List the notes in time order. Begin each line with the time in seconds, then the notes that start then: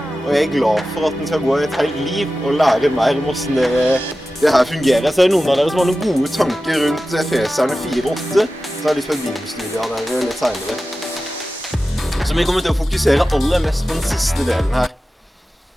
Already playing: E3 G3 D4 E4 G4 B4
0.31 G3 D4 E4 B4
0.78 clap
1.14 F#5
1.73 clap
2.68 clap
3.17 reverse cymbal
3.64 clap
4.12 E3 D4 G4, kick, snare, riser
4.26 closed hi-hat
4.36 open hi-hat
4.50 B3 E4 G4 D5, closed hi-hat
4.59 G4, kick, snare
4.83 open hi-hat
4.97 closed hi-hat
5.07 kick, snare
5.21 closed hi-hat
5.31 open hi-hat
5.45 B3 E4 G4 D5, closed hi-hat
5.55 kick, snare
5.69 G4, closed hi-hat
5.78 G4, open hi-hat
5.93 closed hi-hat
6.02 kick, snare
6.16 closed hi-hat
6.26 open hi-hat
6.40 B3 E4 G4 D5, closed hi-hat
6.50 E4, kick, snare
6.64 E4
6.74 open hi-hat
6.88 E4, closed hi-hat
6.97 kick, snare
7.12 closed hi-hat
7.21 open hi-hat
7.36 closed hi-hat
7.45 D4, kick, snare
7.59 closed hi-hat
7.69 B3 E4 G4 D5, open hi-hat
7.83 closed hi-hat
7.93 kick, snare
8.07 closed hi-hat
8.17 snare, open hi-hat
8.31 B3 E4 G4 D5, closed hi-hat
8.40 kick, snare
8.64 snare, open hi-hat
8.78 closed hi-hat
8.88 kick, snare
9.02 closed hi-hat
9.12 snare, open hi-hat
9.26 B3 E4 G4 D5, closed hi-hat
9.36 kick, snare
9.50 closed hi-hat
9.59 snare, open hi-hat
9.74 closed hi-hat
9.83 kick, snare
9.97 snare, closed hi-hat
10.07 snare, open hi-hat
10.21 B3 E4 G4 D5, snare, closed hi-hat
10.31 kick, snare
10.45 snare
10.55 snare, open hi-hat
10.69 B3 E4 G4 D5, snare, closed hi-hat
10.78 G4 D5, kick, snare
10.93 snare, closed hi-hat
11.02 B3 E4 G4 D5, kick, snare, open hi-hat
11.16 snare
11.26 snare
11.40 snare
11.64 snare
11.74 E1, kick, crash, tambourine, sub drop
11.88 closed hi-hat, tambourine
11.97 open hi-hat, tambourine
12.12 E1, closed hi-hat, tambourine
12.21 kick, clap, tambourine
12.45 open hi-hat, tambourine
12.59 closed hi-hat, tambourine
12.69 kick, tambourine
12.83 closed hi-hat, tambourine
12.93 D2, open hi-hat, tambourine
13.00 B4
13.07 closed hi-hat, tambourine
13.16 kick, clap, tambourine
13.31 E1 G4, closed hi-hat, tambourine
13.40 G4, open hi-hat, tambourine
13.55 closed hi-hat, tambourine
13.64 E1, kick
13.78 closed hi-hat, tambourine
13.88 open hi-hat, tambourine
14.02 G1, closed hi-hat, tambourine
14.11 E4, kick, clap, tambourine
14.26 E2 E4
14.36 open hi-hat, tambourine
14.50 E4, closed hi-hat, tambourine
14.59 E1, kick, tambourine
14.74 closed hi-hat, tambourine
14.83 clap, open hi-hat